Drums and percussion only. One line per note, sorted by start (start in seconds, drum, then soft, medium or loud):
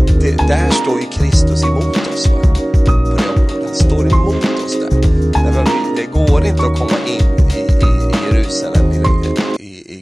0.07 kick loud
0.07 closed hi-hat loud
0.07 shaker medium
0.26 shaker medium
0.38 closed hi-hat medium
0.38 shaker medium
0.57 shaker medium
0.71 snare loud
0.71 clap loud
0.71 closed hi-hat medium
0.71 shaker medium
0.89 shaker medium
1.01 closed hi-hat medium
1.19 shaker medium
1.32 kick loud
1.32 closed hi-hat medium
1.32 shaker medium
1.51 shaker medium
1.62 closed hi-hat medium
1.62 shaker soft
1.81 closed hi-hat medium
1.81 shaker soft
1.94 snare loud
1.94 clap medium
1.94 closed hi-hat medium
1.94 shaker medium
2.12 closed hi-hat medium
2.12 shaker medium
2.24 kick loud
2.24 closed hi-hat medium
2.24 shaker medium
2.43 kick loud
2.43 shaker medium
2.55 closed hi-hat loud
2.55 shaker medium
2.74 kick loud
2.74 shaker medium
2.86 kick loud
2.86 closed hi-hat medium
2.86 shaker medium
3.05 shaker medium
3.19 snare loud
3.19 clap loud
3.19 closed hi-hat medium
3.19 shaker medium
3.37 kick medium
3.37 shaker soft
3.49 closed hi-hat medium
3.67 shaker medium
3.80 kick loud
3.80 closed hi-hat medium
3.80 shaker medium
3.98 shaker medium
4.10 kick loud
4.10 closed hi-hat medium
4.10 shaker soft
4.29 snare soft
4.29 shaker soft
4.41 snare loud
4.41 clap medium
4.41 closed hi-hat medium
4.41 shaker medium
4.59 closed hi-hat medium
4.59 shaker medium
4.72 closed hi-hat medium
4.72 shaker soft
4.91 shaker medium
5.03 kick loud
5.03 closed hi-hat loud
5.03 shaker medium
5.22 shaker medium
5.33 closed hi-hat medium
5.33 shaker medium
5.53 shaker medium
5.66 snare loud
5.66 clap loud
5.66 closed hi-hat medium
5.66 shaker medium
5.84 shaker soft
5.96 closed hi-hat medium
6.14 shaker soft
6.27 kick loud
6.27 closed hi-hat medium
6.27 shaker medium
6.45 shaker medium
6.57 closed hi-hat medium
6.57 shaker soft
6.76 closed hi-hat medium
6.76 shaker soft
6.88 snare loud
6.88 clap medium
6.88 closed hi-hat medium
6.88 shaker medium
7.07 closed hi-hat medium
7.07 shaker medium
7.19 kick medium
7.19 closed hi-hat medium
7.19 shaker medium
7.38 kick loud
7.38 shaker medium
7.50 closed hi-hat loud
7.50 shaker medium
7.69 kick loud
7.69 shaker medium
7.80 kick loud
7.80 closed hi-hat medium
7.80 shaker medium
8.00 shaker medium
8.13 snare loud
8.13 clap loud
8.13 closed hi-hat medium
8.13 shaker medium
8.31 kick medium
8.31 shaker medium
8.44 closed hi-hat medium
8.62 shaker medium
8.75 kick loud
8.75 closed hi-hat medium
8.75 shaker medium
8.93 shaker medium
9.05 kick loud
9.05 closed hi-hat medium
9.05 shaker soft
9.23 closed hi-hat medium
9.23 shaker soft
9.36 snare loud
9.36 clap loud
9.36 closed hi-hat medium
9.36 shaker medium